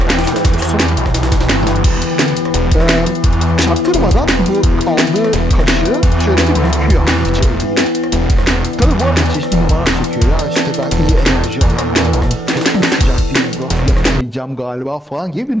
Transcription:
Already playing: E1 E3 B3 E4 G4 B4 G5
0.01 cross-stick, ride
0.10 snare, closed hi-hat, ride
0.19 cross-stick, snare, ride
0.27 snare, closed hi-hat, ride
0.36 snare, closed hi-hat, ride
0.45 E2, kick, snare, closed hi-hat, ride
0.53 closed hi-hat, ride
0.62 cross-stick, closed hi-hat, ride
0.80 snare, closed hi-hat, ride
0.88 closed hi-hat, ride
0.97 B1, closed hi-hat, ride
1.06 kick, cross-stick, snare
1.14 snare, closed hi-hat, ride
1.23 snare, ride
1.32 kick, snare, closed hi-hat, ride
1.41 snare, ride
1.49 G1, snare, closed hi-hat, ride
1.58 snare
1.67 snare, closed hi-hat, ride
1.76 closed hi-hat
1.84 E1 E4, kick, closed hi-hat, ride, crash
1.98 E5, closed hi-hat, ride
2.19 snare, closed hi-hat, ride
2.28 closed hi-hat
2.37 closed hi-hat, ride
2.45 cross-stick, ride
2.54 E1, closed hi-hat, ride
2.71 E1, kick, closed hi-hat, ride
2.80 cross-stick, snare
2.89 snare, closed hi-hat, ride
2.98 cross-stick
3.06 closed hi-hat, ride
3.15 closed hi-hat
3.24 E2, kick, closed hi-hat, ride
3.33 closed hi-hat
3.41 closed hi-hat, ride
3.59 snare, closed hi-hat, ride
3.67 closed hi-hat, ride
3.76 closed hi-hat, ride
3.85 cross-stick, snare
3.94 E1, closed hi-hat, ride
4.11 E1, kick, closed hi-hat, ride
4.28 snare, closed hi-hat, open hi-hat
4.46 closed hi-hat, ride
4.55 closed hi-hat
4.63 E1, kick, closed hi-hat, ride
4.81 closed hi-hat, ride
4.98 snare, closed hi-hat, ride
5.07 closed hi-hat
5.16 closed hi-hat, ride
5.24 cross-stick, ride
5.33 E1, closed hi-hat, ride
5.51 E1, kick, closed hi-hat, ride
5.59 cross-stick, snare
5.68 snare, closed hi-hat, ride
5.77 cross-stick
5.85 closed hi-hat, ride
5.94 closed hi-hat
6.03 E2, kick, closed hi-hat, ride
6.12 closed hi-hat
6.20 closed hi-hat, ride
6.38 snare, closed hi-hat, ride
6.47 closed hi-hat, ride
6.55 D2, closed hi-hat, ride
6.64 cross-stick, snare
6.73 closed hi-hat, ride
6.90 kick, closed hi-hat, ride
7.08 E2, snare, closed hi-hat, open hi-hat
7.25 F1, closed hi-hat, ride
7.34 closed hi-hat
7.42 E1 A4, kick, closed hi-hat, ride
7.56 D5, ride
7.60 closed hi-hat
7.77 snare, closed hi-hat, ride
7.86 closed hi-hat
7.95 closed hi-hat, ride
8.04 cross-stick, ride
8.12 E1, closed hi-hat, ride
8.30 E1, kick, closed hi-hat, ride
8.38 cross-stick, snare
8.47 snare, closed hi-hat, ride
8.56 cross-stick
8.65 closed hi-hat, ride
8.73 closed hi-hat
8.82 E2, kick, closed hi-hat, ride
8.91 closed hi-hat
8.99 closed hi-hat, ride
9.17 snare, closed hi-hat, ride
9.26 closed hi-hat, ride
9.34 closed hi-hat, ride
9.43 cross-stick, snare
9.52 E1, closed hi-hat, ride
9.69 E1, kick, closed hi-hat, ride
9.87 snare, closed hi-hat, open hi-hat
10.04 closed hi-hat, ride
10.13 closed hi-hat
10.21 E1, kick, closed hi-hat, ride
10.39 closed hi-hat, ride
10.56 snare, closed hi-hat, ride
10.65 closed hi-hat
10.74 closed hi-hat, ride
10.83 cross-stick, ride
10.91 E1, closed hi-hat, ride
11.09 E1, kick, closed hi-hat, ride
11.17 cross-stick, snare
11.26 snare, closed hi-hat, ride
11.35 cross-stick
11.44 closed hi-hat, ride
11.52 closed hi-hat
11.61 E2, kick, closed hi-hat, ride
11.70 closed hi-hat
11.78 cross-stick, closed hi-hat, ride
11.96 snare, closed hi-hat, ride
12.05 closed hi-hat, ride
12.13 B1, closed hi-hat, ride
12.22 kick, cross-stick, snare
12.31 closed hi-hat, ride
12.48 snare, closed hi-hat, ride
12.57 snare, ride
12.61 snare, ride
12.66 snare, closed hi-hat, open hi-hat
12.74 mid tom
12.83 snare, closed hi-hat, ride
12.92 snare, closed hi-hat
13.01 E1 E3 B3 E4, kick, closed hi-hat, crash, ride
13.18 B4, kick, closed hi-hat, ride
13.23 E5
13.35 snare, closed hi-hat, ride
13.44 cross-stick
13.53 closed hi-hat, ride
13.62 ride
13.70 E1, closed hi-hat, ride
13.79 cross-stick
13.88 E1, kick, closed hi-hat, ride
13.97 cross-stick, snare
14.05 snare, closed hi-hat, ride

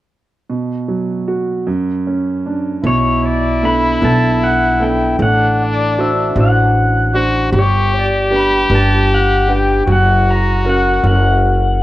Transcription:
0.49 B2
0.88 F#3
1.28 F#4
1.67 F#2
2.07 C#4
2.46 D4
2.84 B1 B2 E4 C#5
3.25 D5
3.62 B3 D4 A4 B5
4.01 B1 B3 D4 A4 A5
4.44 F#5
4.80 B3 D4 A4 G5
5.19 A1 A3 D4 F#5
5.63 D5
5.98 D4 F#4 C5 E5
6.36 A1 D4 F#4 C5
6.40 F#5
7.14 D4 F#4 C5
7.53 G1 G3 G4
7.59 C#5
7.99 D5
8.31 D4 G4 B4
8.36 B5
8.70 G1 D4 G4 B4
8.75 A5
9.14 F#5
9.47 D4 G4 B4
9.52 G5
9.86 F#1 F#3 F#4
9.92 F#5
10.31 A#5
10.65 C#4 F#4 A#4
10.69 F#5
11.03 F#1 C#4 F#4 A#4 F#5

